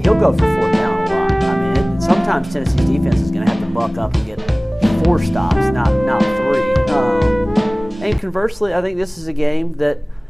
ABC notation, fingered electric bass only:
X:1
M:4/4
L:1/16
Q:"Swing 16ths" 1/4=88
K:Ddor
V:1 name="Fingered electric bass" clef=bass
D,,3 z4 C,, z2 B,,,2 z3 ^C,, | D,,3 z4 B,,, z2 A,,,2 G,,,3 B,,, | C,,3 z4 B,,, z2 A,,,2 z3 ^C,, |]